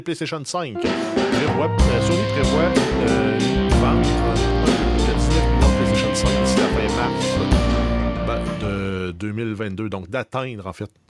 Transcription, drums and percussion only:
0.84 snare medium
1.16 snare medium
1.32 snare loud
1.47 mid tom medium
1.79 kick loud
1.79 closed hi-hat medium
1.79 tambourine medium
2.11 closed hi-hat medium
2.43 closed hi-hat medium
2.75 snare loud
2.75 closed hi-hat loud
2.75 tambourine medium
3.07 closed hi-hat medium
3.40 closed hi-hat medium
3.69 kick loud
3.69 closed hi-hat loud
3.69 tambourine medium
4.04 closed hi-hat medium
4.36 closed hi-hat medium
4.66 snare loud
4.66 closed hi-hat medium
4.66 tambourine medium
4.99 closed hi-hat medium
5.30 closed hi-hat medium
5.61 kick loud
5.61 closed hi-hat loud
5.61 tambourine medium
5.94 closed hi-hat medium
6.26 closed hi-hat medium
6.55 snare loud
6.55 closed hi-hat medium
6.55 tambourine medium
6.89 closed hi-hat medium
7.21 closed hi-hat medium
7.51 kick loud
7.51 snare medium
7.51 tambourine medium
7.69 snare medium
7.84 tambourine soft
8.00 high tom medium
8.16 high tom medium
8.46 mid tom medium
8.46 tambourine medium
8.62 mid tom medium
8.93 floor tom medium
8.93 tambourine soft
9.10 floor tom medium
9.25 floor tom medium
9.25 tambourine soft

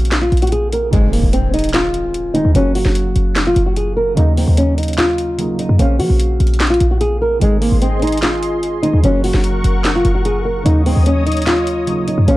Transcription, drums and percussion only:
0.05 closed hi-hat medium
0.12 snare loud
0.12 clap medium
0.12 closed hi-hat medium
0.32 closed hi-hat soft
0.37 closed hi-hat medium
0.42 closed hi-hat medium
0.47 closed hi-hat medium
0.52 closed hi-hat medium
0.72 closed hi-hat medium
0.93 closed hi-hat medium
1.13 open hi-hat medium
1.33 closed hi-hat medium
1.54 closed hi-hat medium
1.59 closed hi-hat medium
1.64 closed hi-hat medium
1.69 closed hi-hat medium
1.74 snare loud
1.74 clap medium
1.74 closed hi-hat medium
1.94 closed hi-hat medium
2.14 closed hi-hat medium
2.35 closed hi-hat medium
2.55 closed hi-hat medium
2.75 open hi-hat medium
2.85 snare medium
2.95 closed hi-hat loud
3.16 closed hi-hat medium
3.36 snare loud
3.36 clap loud
3.36 closed hi-hat medium
3.56 closed hi-hat medium
3.76 closed hi-hat medium
4.17 closed hi-hat medium
4.37 open hi-hat medium
4.57 closed hi-hat loud
4.78 closed hi-hat medium
4.83 closed hi-hat medium
4.88 closed hi-hat medium
4.93 closed hi-hat medium
4.98 snare loud
4.98 clap medium
4.98 closed hi-hat medium
5.18 closed hi-hat medium
5.39 closed hi-hat medium
5.59 closed hi-hat medium
5.79 closed hi-hat medium
6.00 open hi-hat medium
6.20 closed hi-hat loud
6.40 closed hi-hat medium
6.47 closed hi-hat medium
6.54 closed hi-hat medium
6.60 snare loud
6.60 clap loud
6.60 closed hi-hat medium
6.67 closed hi-hat medium
6.74 closed hi-hat medium
6.80 closed hi-hat medium
7.01 closed hi-hat medium
7.41 closed hi-hat medium
7.62 open hi-hat medium
7.82 closed hi-hat medium
8.02 closed hi-hat medium
8.07 closed hi-hat medium
8.12 closed hi-hat medium
8.17 closed hi-hat medium
8.23 snare loud
8.23 clap medium
8.23 closed hi-hat medium
8.43 closed hi-hat medium
8.63 closed hi-hat medium
8.83 closed hi-hat medium
9.04 closed hi-hat medium
9.24 open hi-hat medium
9.34 snare medium
9.44 closed hi-hat medium
9.64 closed hi-hat medium
9.85 snare loud
9.85 clap loud
9.85 closed hi-hat medium
10.05 closed hi-hat medium
10.25 closed hi-hat medium
10.66 closed hi-hat medium
10.86 open hi-hat medium
11.06 closed hi-hat loud
11.27 closed hi-hat medium
11.32 closed hi-hat medium
11.37 closed hi-hat medium
11.42 closed hi-hat medium
11.47 snare loud
11.47 clap medium
11.67 closed hi-hat medium
11.87 closed hi-hat medium
12.08 closed hi-hat medium
12.28 closed hi-hat medium

